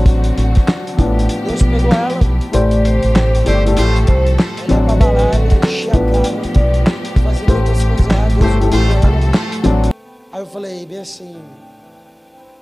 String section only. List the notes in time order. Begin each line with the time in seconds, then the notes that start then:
Already playing: D3 C4 F#4
0.98 F3 B3 G4
2.53 C3 A3 G4
3.78 F3 A4
4.71 D3 C4 F#4
5.92 F3 B3 G4
7.48 C3 A3
8.71 F3 A4
9.64 D3 C4 F#4